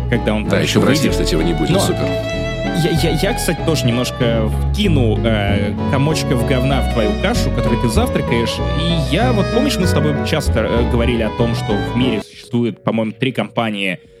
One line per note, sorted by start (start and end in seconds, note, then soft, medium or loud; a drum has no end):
0.00 0.32 B1 medium
0.14 0.25 E3 medium
0.14 0.25 B3 medium
0.14 0.25 D4 medium
0.14 0.25 G#4 medium
0.45 0.95 A1 medium
0.45 0.65 E3 medium
0.45 0.65 G3 medium
0.45 0.65 C#4 medium
0.45 0.65 E4 medium
0.45 0.65 A4 medium
0.76 0.87 E3 medium
0.76 0.87 G3 medium
0.76 0.87 C#4 medium
0.76 0.88 E4 medium
0.76 0.88 A4 loud
0.76 1.11 C#5 medium
1.07 1.58 E1 medium
1.07 1.27 E3 medium
1.07 1.27 G3 medium
1.07 1.28 C#4 medium
1.07 1.28 E4 medium
1.07 1.28 A4 medium
1.07 1.27 E5 medium
1.29 1.43 E5 medium
1.38 1.49 E3 medium
1.38 1.50 G3 medium
1.38 1.50 C#4 medium
1.38 1.50 E4 medium
1.38 1.50 A4 medium
1.38 1.74 F#5 medium
1.71 2.21 A1 medium
1.71 1.91 E3 medium
1.71 1.91 G3 medium
1.71 1.91 C#4 medium
1.71 1.91 E4 medium
1.71 1.91 A4 medium
1.71 1.93 G5 medium
1.91 2.22 E5 loud
2.01 2.12 E3 medium
2.01 2.13 G3 medium
2.01 2.13 C#4 medium
2.01 2.13 E4 medium
2.01 2.13 A4 loud
2.23 2.69 E5 loud
2.32 2.83 E1 medium
2.32 2.52 E3 medium
2.32 2.53 G3 medium
2.32 2.53 C#4 medium
2.32 2.53 E4 medium
2.32 2.53 A4 medium
2.64 2.75 E3 medium
2.64 2.75 G3 medium
2.64 2.76 C#4 medium
2.64 2.75 E4 medium
2.64 2.76 A4 medium
2.64 3.00 G5 loud
2.96 3.46 E1 medium
2.96 3.16 E3 medium
2.96 3.16 B3 medium
2.96 3.16 D4 medium
2.96 3.16 G#4 medium
2.96 3.31 F#5 medium
3.26 3.37 E3 medium
3.26 3.38 B3 medium
3.26 3.38 D4 medium
3.26 3.38 G#4 loud
3.26 3.60 G#5 medium
3.58 4.09 B1 medium
3.58 3.78 E3 medium
3.58 3.78 B3 medium
3.58 3.78 D4 medium
3.58 3.79 G#4 medium
3.58 3.93 E5 medium
3.89 4.00 E3 medium
3.89 4.01 B3 medium
3.89 4.01 D4 medium
3.89 4.01 G#4 medium
3.89 4.22 D5 medium
4.21 4.71 C#2 loud
4.21 4.41 C#3 medium
4.21 4.41 G#3 medium
4.21 4.41 B3 medium
4.21 4.41 F4 medium
4.21 4.41 G#4 medium
4.51 4.62 C#3 medium
4.51 4.63 G#3 loud
4.51 4.63 B3 medium
4.51 4.63 F4 medium
4.51 4.63 G#4 medium
4.83 5.34 G#1 medium
4.83 5.03 C#3 medium
4.83 5.04 G#3 medium
4.83 5.04 B3 medium
4.83 5.04 F4 medium
4.83 5.04 G#4 medium
5.15 5.26 C#3 medium
5.15 5.26 G#3 medium
5.15 5.26 B3 medium
5.15 5.26 F4 medium
5.15 5.26 G#4 medium
5.46 5.97 F#2 medium
5.46 5.66 C#3 medium
5.46 5.66 E3 medium
5.46 5.67 A3 medium
5.46 5.67 C#4 medium
5.46 5.67 F#4 medium
5.77 5.88 C#3 medium
5.77 5.88 E3 medium
5.77 5.89 A3 medium
5.77 5.89 C#4 medium
5.77 5.89 F#4 medium
5.77 6.12 B4 medium
6.09 6.59 C#2 medium
6.09 6.29 C#3 medium
6.09 6.29 E3 medium
6.09 6.29 A3 medium
6.09 6.29 C#4 medium
6.09 6.29 F#4 medium
6.09 6.43 C#5 medium
6.39 6.50 C#3 medium
6.39 6.50 E3 medium
6.39 6.50 A3 medium
6.39 6.50 C#4 medium
6.39 6.51 F#4 medium
6.39 6.74 E5 loud
6.71 7.21 B1 medium
6.71 6.91 B2 medium
6.71 6.91 F#3 medium
6.71 6.91 A3 medium
6.71 6.91 D#4 medium
6.71 6.91 F#4 medium
6.71 6.93 F#5 medium
6.91 7.22 D#5 loud
7.01 7.12 B2 loud
7.01 7.13 F#3 medium
7.01 7.13 A3 medium
7.01 7.13 D#4 loud
7.01 7.13 F#4 medium
7.33 7.83 F#1 medium
7.33 7.53 B2 medium
7.33 7.53 F#3 medium
7.33 7.53 A3 medium
7.33 7.54 D#4 medium
7.33 7.54 F#4 medium
7.33 7.51 C#5 medium
7.53 7.68 C#5 medium
7.65 7.75 B2 medium
7.65 7.75 F#3 medium
7.65 7.75 A3 medium
7.65 7.76 D#4 medium
7.65 7.76 F#4 medium
7.65 7.97 B4 medium
7.95 8.45 E2 medium
7.95 8.15 E3 medium
7.95 8.15 B3 medium
7.95 8.15 D4 medium
7.95 8.16 G#4 medium
7.95 8.29 C#5 medium
8.27 8.38 E3 medium
8.27 8.38 B3 medium
8.27 8.38 D4 medium
8.27 8.38 G#4 medium
8.27 8.48 B4 medium
8.46 8.58 C#5 medium
8.57 9.08 B1 medium
8.57 8.78 E3 medium
8.57 8.78 B3 medium
8.57 8.78 D4 medium
8.57 8.78 G#4 medium
8.57 8.91 D5 medium
8.89 9.00 E3 medium
8.89 9.00 B3 medium
8.89 9.00 D4 medium
8.89 9.00 G#4 medium
8.89 9.08 E5 medium
9.09 10.11 D#5 loud
9.20 9.70 B1 medium
9.20 9.41 B2 medium
9.20 9.41 F#3 medium
9.20 9.41 A3 medium
9.20 9.41 D#4 medium
9.20 9.41 F#4 medium
9.39 9.71 G#4 medium
9.52 9.62 B2 medium
9.52 9.63 F#3 medium
9.52 9.63 A3 medium
9.52 9.63 D#4 medium
9.52 9.63 F#4 medium
9.70 9.82 A4 medium
9.82 10.33 F#2 medium
9.82 10.03 B2 medium
9.82 10.03 F#3 medium
9.82 10.03 A3 medium
9.82 10.03 D#4 medium
9.82 10.03 F#4 medium
9.82 10.00 B4 loud
10.01 10.15 C#5 medium
10.13 10.25 B2 medium
10.13 10.25 F#3 medium
10.13 10.25 A3 medium
10.13 10.25 D#4 medium
10.13 10.26 F#4 medium
10.13 10.45 B4 medium
10.45 10.76 E2 medium
10.45 10.64 E3 medium
10.45 10.65 B3 medium
10.45 10.65 D4 medium
10.45 10.65 G#4 medium
10.66 10.80 B4 medium
10.76 11.06 C#2 medium
10.76 10.87 E3 medium
10.76 10.87 B3 medium
10.76 10.87 D4 medium
10.76 10.87 G#4 loud
10.76 10.96 A4 medium
10.97 11.11 G4 medium
11.07 11.24 D2 medium
11.07 11.27 E3 medium
11.07 11.27 B3 medium
11.07 11.27 D4 medium
11.07 11.27 G#4 medium
11.07 11.29 G#4 medium
11.26 11.42 B4 medium
11.26 muted upright bass stroke soft
11.38 11.69 B1 medium
11.38 11.49 E3 medium
11.38 11.49 B3 medium
11.38 11.49 D4 medium
11.38 11.49 G#4 medium
11.38 11.59 D5 medium
11.57 11.72 F#5 medium
11.69 12.00 A1 loud
11.69 11.89 E3 medium
11.69 11.89 G3 medium
11.69 11.89 C#4 medium
11.69 11.89 E4 medium
11.69 11.90 A4 medium
11.69 11.88 G5 loud
11.90 12.05 B4 medium
12.01 12.22 G1 medium
12.01 12.11 E3 medium
12.01 12.12 G3 loud
12.01 12.12 C#4 loud
12.01 12.12 E4 medium
12.01 12.12 A4 medium
12.01 12.22 E5 medium